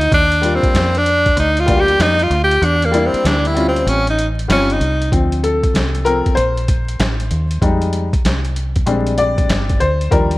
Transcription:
Already playing: fingered electric bass D2, tenor saxophone D#4
0.01 closed hi-hat
0.12 fingered electric bass D#2, tenor saxophone D4, kick, closed hi-hat
0.32 closed hi-hat
0.42 upright piano G3 A#3 D4 F4, closed hi-hat
0.55 tenor saxophone C4
0.63 muted fingered electric bass stroke, kick, closed hi-hat
0.74 fingered electric bass F2, snare, closed hi-hat
0.95 tenor saxophone D4, closed hi-hat
1.06 closed hi-hat
1.26 kick, closed hi-hat
1.37 fingered electric bass D2, tenor saxophone D#4, closed hi-hat
1.57 tenor saxophone F4, closed hi-hat
1.66 upright piano G3 A#3 D4 F#4, kick, closed hi-hat
1.76 upright piano G4
1.81 tenor saxophone G4
1.88 closed hi-hat
2.00 fingered electric bass F2, tenor saxophone D#4, snare, closed hi-hat
2.19 tenor saxophone F4, closed hi-hat
2.30 fingered electric bass D2, closed hi-hat
2.44 tenor saxophone G4
2.51 closed hi-hat
2.62 fingered electric bass E2, tenor saxophone D4, closed hi-hat
2.82 tenor saxophone A#3, closed hi-hat
2.91 upright piano G3 A#3 D4 E4, closed hi-hat
3.07 tenor saxophone C4
3.14 muted fingered electric bass stroke, closed hi-hat
3.24 fingered electric bass D2, tenor saxophone D4, snare, closed hi-hat
3.45 tenor saxophone E4, closed hi-hat
3.54 upright piano G3 C4 C#4 F4, closed hi-hat
3.68 tenor saxophone C4
3.76 closed hi-hat
3.86 fingered electric bass A1, tenor saxophone C#4, closed hi-hat
4.07 tenor saxophone D#4, closed hi-hat
4.19 closed hi-hat
4.39 closed hi-hat
4.48 fingered electric bass G1, upright piano G3 C4 C#4 F4, tenor saxophone C#4, snare, closed hi-hat
4.70 tenor saxophone D#4, closed hi-hat
4.80 fingered electric bass C2, closed hi-hat
5.02 closed hi-hat
5.12 fingered electric bass D2, upright piano F3 C4, kick, closed hi-hat
5.32 closed hi-hat
5.43 upright piano A4, closed hi-hat
5.63 muted fingered electric bass stroke, kick, closed hi-hat
5.74 fingered electric bass C2, snare, closed hi-hat
5.95 closed hi-hat
6.05 upright piano F3 C4 A4 A#4, closed hi-hat
6.26 muted fingered electric bass stroke, kick, closed hi-hat
6.35 fingered electric bass A#1, upright piano C5, closed hi-hat
6.57 closed hi-hat
6.68 kick, closed hi-hat
6.88 closed hi-hat
6.99 fingered electric bass A1, snare, closed hi-hat
7.20 closed hi-hat
7.31 fingered electric bass D#2, closed hi-hat
7.51 closed hi-hat
7.62 fingered electric bass F2, upright piano G3 G#3 D#4, kick, closed hi-hat
7.82 closed hi-hat
7.93 closed hi-hat
8.13 muted fingered electric bass stroke, kick, closed hi-hat
8.25 fingered electric bass C2, snare, closed hi-hat
8.45 closed hi-hat
8.56 closed hi-hat
8.76 kick, closed hi-hat
8.86 fingered electric bass A#1, upright piano G3 G#3 C4 D4, closed hi-hat
9.07 closed hi-hat
9.18 upright piano D5, closed hi-hat
9.38 kick, closed hi-hat
9.49 fingered electric bass G1, snare, closed hi-hat
9.70 kick, closed hi-hat
9.80 fingered electric bass D2, upright piano C5, closed hi-hat
10.01 closed hi-hat
10.10 fingered electric bass D#2, upright piano F3 G3 D4 A#4, kick, closed hi-hat
10.31 closed hi-hat

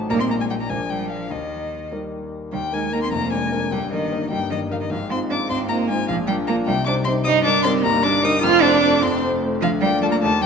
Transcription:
Already playing: grand piano A1 A2 F#3 D#4 C5
0.10 grand piano A#1 A#2 G3 D#4 A#4, cello A#3, violin A#5
0.20 cello C4, violin C6
0.30 cello A#3, violin A#5
0.40 cello G#3, violin G#5
0.50 cello G3, violin G5
0.60 cello A#3, violin A#5
0.69 grand piano A#1 A#2 F3 D4 A#4, cello G#3, violin G#5
0.90 cello G3, violin G5
1.09 cello F3, violin F5
1.29 grand piano D#2 D#3, cello D#3, violin D#5
1.92 grand piano G3 D#4 A#4
2.52 grand piano D#2 D#3, cello G3, violin G5
2.72 cello G#3, grand piano A#3 D#4 A#4, violin G#5
2.92 cello A#3, grand piano A#3 D#4 A#4, violin A#5
3.02 cello C4, violin C6
3.11 grand piano F1 F2, cello A#3, violin A#5
3.31 cello G#3, grand piano A#3 D4 A#4, violin G#5
3.51 grand piano A#3 D4 A#4
3.71 grand piano G1 G2, cello G3, violin G5
3.91 cello D#3, grand piano A#3 D#4 A#4, violin D#5
4.12 grand piano A#3 D#4 A#4
4.30 grand piano G1 G2, cello G3, violin G5
4.50 cello D#3, grand piano A#3 D#4 A#4, violin D#5
4.70 cello F3, grand piano A#3 D#4 A#4, violin F5
4.81 cello D#3, violin D#5
4.90 grand piano G#1 G#2, cello F3, violin F5
5.10 cello C4, grand piano C4 D#4 F4, violin C6
5.30 grand piano C4 D#4 F4, cello D4, violin D6
5.49 grand piano G#1 G#2, cello C4, violin C6
5.68 cello A#3, grand piano C4 D#4 F4, violin A#5
5.89 cello G#3, grand piano C4 D#4 F4, violin G#5
6.08 grand piano A#1 A#2, cello F3, violin F5
6.27 cello G3, grand piano A#3 D4 F4, violin G5
6.47 grand piano A#3 D4 F4, cello A#3, violin A#5
6.66 grand piano C2 C3, cello G3, violin G5
6.86 grand piano G3 D#4 C5, cello D4, violin D6
7.04 grand piano G3 D#4 C5, cello C4, violin C6
7.24 grand piano G1 G2, cello D#4, violin D#6
7.44 grand piano G3 D#4 A#4, cello D4, violin D6
7.63 grand piano G3 D#4 A#4, cello C4, violin C6
7.83 grand piano G1 G2, cello A#3, violin A#5
8.03 grand piano G3 D#4 A#4, cello D4, violin D6
8.23 grand piano G3 D#4 A#4, cello D#4, violin D#6
8.42 grand piano F1 F2, cello F4, violin F6
8.61 grand piano A3 C4 C5, cello D4, violin D6
8.83 grand piano A3 C4 C5
9.02 grand piano F1 F2, cello C4, violin C6
9.22 grand piano A3 C4 C5
9.43 grand piano A3 C4 C5
9.61 grand piano D2 D3, cello F3, violin F5
9.81 cello G3, grand piano A#3 F4 D5, violin G5
10.01 cello A3, grand piano A#3 F4 D5, violin A5
10.11 cello A#3, violin A#5
10.21 grand piano D#2 D#3, cello A3, violin A5
10.42 cello G3, violin G5

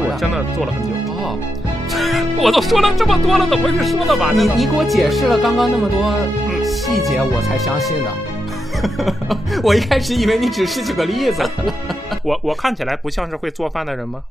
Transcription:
Already playing: cello section C#2, tuba C#2, double bass section C#2
0.00 violin section E5 G#5
0.07 viola section D#4, french horn section D#4, violin section D#5
0.23 cello section C#2, double bass section C#2, tuba C#2, viola section C#4, french horn section C#4, violin section C#5 E5 G#5, taiko
0.47 violin section E5 G#5
0.70 double bass section C#2, cello section C#2, tuba C#2, viola section G#4, french horn section G#4, violin section E5 G#5, taiko mid
0.94 violin section E5 G#5
1.17 tuba C#2, double bass section C#2, cello section C#2, violin section E5 G#5
1.41 violin section E5 G#5
1.64 tuba E1, double bass section E1, cello section E2, french horn section E4, viola section E4, violin section E5 G#5, taiko
1.90 violin section E5 G#5
2.12 tuba E1, double bass section E1, cello section E2, violin section E5 G#5, taiko mid
2.37 violin section E5 G#5
2.59 tuba E1, double bass section E1, cello section E2, french horn section F#4, viola section F#4, violin section E5 F#5 G#5
2.83 violin section E5 G#5
3.06 double bass section E1, tuba E1, cello section E2, french horn section E4, viola section E4, violin section E5 G#5, taiko
3.31 violin section E5 G#5
3.53 double bass section E1, tuba E1, cello section E2, violin section E5 G#5, taiko mid
3.79 violin section E5 G#5
4.00 tuba E1, double bass section E1, cello section E2, french horn section B4, viola section B4, violin section E5 G#5 B5
4.25 violin section E5 G#5
4.48 cello section C#2, double bass section C#2, tuba C#2, timpani C#3, viola section G#4, french horn section G#4, violin section E5 G#5, taiko
4.72 violin section E5 G#5
4.95 double bass section C#2, cello section C#2, tuba C#2, violin section E5 G#5, taiko mid
5.19 violin section E5 G#5
5.42 tuba C#2, cello section C#2, double bass section C#2, violin section E5 G#5
5.67 violin section E5 G#5
5.89 cello section C#2, double bass section C#2, tuba C#2, viola section G#4, french horn section G#4, violin section E5 G#5, taiko
6.14 violin section E5 G#5
6.36 cello section C#2, double bass section C#2, tuba C#2, violin section E5 G#5, taiko mid
6.60 violin section E5 G#5
6.83 cello section C#2, double bass section C#2, tuba C#2, french horn section C#5, viola section C#5, violin section E5 G#5 C#6
7.07 violin section E5 G#5
7.31 double bass section G#1, tuba G#1, cello section G#2, french horn section C5, viola section C5, violin section D#5 G#5 C6, taiko
7.39 timpani G#2
7.53 violin section D#5 G#5
7.76 double bass section G#1, tuba G#1, timpani G#2, cello section G#2, violin section D#5 G#5, taiko mid
7.92 timpani G#2
7.99 timpani G#2
8.03 violin section D#5 G#5
8.08 timpani G#2
8.15 timpani G#2
8.22 timpani G#2, cello section G#2, violin section D#5
8.26 double bass section G#1, tuba G#1, timpani G#2, viola section D#4, french horn section D#4, violin section D#5 G#5
8.38 timpani G#2
8.45 timpani G#2
8.50 timpani G#2, violin section D#5 G#5
8.60 timpani G#2
8.67 timpani G#2
8.73 double bass section G#1, tuba G#1, cello section G#2, timpani G#2, viola section C#4, french horn section C#4, violin section C#5 D#5 G#5, taiko
8.82 timpani G#2
8.89 timpani G#2
8.97 timpani G#2, violin section D#5 G#5
9.05 timpani G#2
9.12 timpani G#2
9.20 tuba G#1, double bass section G#1, timpani G#2, cello section G#2, french horn section C4, viola section C4, violin section C5 D#5 G#5, taiko mid
9.28 timpani G#2
9.35 timpani G#2
9.43 timpani G#2, violin section D#5 G#5, taiko low-mid
9.50 timpani G#2
9.57 timpani G#2
9.65 double bass section G#1, tuba G#1, timpani G#2, cello section G#2, taiko low-mid
9.69 timpani G#2, violin section D#5 G#5
9.80 timpani G#2
9.88 timpani G#2
9.92 timpani G#2, violin section D#5 G#5, taiko low
10.03 timpani G#2
10.14 double bass section C#2, tuba C#2, viola section G#3 E4, cello section E4, violin section C#5 E5, taiko, triangle
10.39 double bass section C#2, tuba C#2, viola section E3
10.63 double bass section C#2, tuba C#2, viola section C#3, french horn section G#3
10.86 double bass section C#2, tuba C#2, viola section G#3
11.10 double bass section C#2, tuba C#2, viola section E3, cello section F#4, violin section F#5
11.26 cello section E4, violin section E5
11.34 tuba C#2, double bass section C#2, viola section C#3
11.41 cello section D#4, violin section D#5
11.57 double bass section C#2, tuba C#2, french horn section F#3, viola section G#3, cello section C#4, violin section C#5, taiko
11.81 double bass section C#2, tuba C#2, viola section E3
12.04 double bass section C#2, tuba C#2, viola section C#3, french horn section E3, cello section G#4, violin section G#5

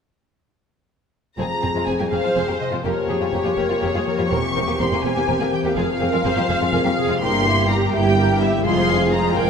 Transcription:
1.38 double bass section F1, cello section F2, harp F2, french horn section C4 G#4, violin section C4 G#4 A#5
1.62 double bass section F1, cello section F2, violin section C4 G#4, harp C4
1.75 cello section F2, violin section G#3 F4
1.87 double bass section F1, cello section F2, violin section C4 G#4 G#5, harp G#4
1.99 cello section F2, violin section A#3 G4
2.11 double bass section F1, cello section F2, violin section C4 G#4 F5, harp C5, viola section C5
2.23 cello section F2, violin section G#3 F4
2.35 double bass section F1, cello section F2, violin section C4 G#4, harp G#4
2.47 cello section F2, violin section A#3 G4
2.60 harp C3, violin section D#5
2.71 cello section F2, violin section G#3 F4
2.84 double bass section F1, harp F2, cello section F2, violin section A#3 G4 C#5, french horn section A#3 G4, viola section A#4
3.08 double bass section F1, cello section F2, violin section A#3 G4, harp C#4, viola section G#4
3.21 cello section F2, violin section G3 F4
3.32 double bass section F1, cello section F2, violin section A#3 G4, harp G4, viola section G4
3.45 cello section F2, violin section G#3 F4
3.57 double bass section F1, cello section F2, violin section A#3 G4, harp A#4, viola section A#4
3.69 cello section F2, violin section G3 F4
3.81 double bass section F1, cello section F2, violin section A#3 G4, harp G4, viola section G#4
3.94 cello section F2, violin section G#3 F4
4.06 harp F3, viola section A#4
4.18 cello section F2, violin section G3 F4
4.31 double bass section E1, harp E2, cello section E2, violin section C4 A#4 C#6, french horn section C4 A#4, viola section G4
4.56 double bass section E1, cello section E2, violin section C4 A#4, harp C4
4.67 cello section E2, violin section A#3 G4
4.79 double bass section E1, cello section E2, violin section C4 A#4 C6, harp G4
4.92 cello section E2, violin section A#3 G#4
5.03 double bass section E1, cello section E2, violin section C4 A#4 G#5, harp A#4
5.16 cello section E2, violin section A#3 G4
5.28 double bass section E1, cello section E2, violin section C4 A#4, harp G4
5.40 cello section E2, violin section A#3 G#4
5.52 harp E3, violin section G5
5.64 cello section E2, violin section A#3 G4
5.75 double bass section F1, cello section F2, harp F2, violin section C4 G#4 F5, viola section G#4
6.00 double bass section F1, cello section F2, violin section C4 G#4, harp C4, viola section A#4
6.12 cello section F2, violin section G#3 F4
6.24 double bass section F1, cello section F2, violin section C4 G#4, harp F4, viola section C5
6.36 cello section F2, violin section A#3 G4
6.48 double bass section F1, cello section F2, violin section C4 G#4, french horn section G#4, harp G#4, viola section C5
6.61 cello section F2, violin section G#3 F4
6.72 double bass section F1, cello section F2, violin section C4 G#4, harp F4, viola section A#4
6.84 cello section F2, violin section A#3 G4
6.97 harp C3, viola section G#4
7.08 cello section F2, violin section G#3 F4
7.21 double bass section G1, harp G2, cello section G2, french horn section A#3 E4, viola section G4, violin section G4 A#4 C6
7.45 harp A#3, violin section E4 G4
7.69 harp E4, violin section G4 A#4 A#5
7.93 double bass section G1, cello section G2, french horn section A#3 E4, violin section E4 G4 G5, harp A#4
8.16 harp E4, violin section G4 A#4
8.40 harp G3, violin section E4 G4 E5
8.64 double bass section F1, cello section F2, harp F2, french horn section G#3 F4, violin section F4 C5 C6, viola section G#4
8.88 harp G#3, violin section G#4 F5
9.12 harp F4, violin section F4 C5 A#5
9.36 double bass section F1, cello section F2, violin section G#4 F5 G5, viola section A#4, harp C5

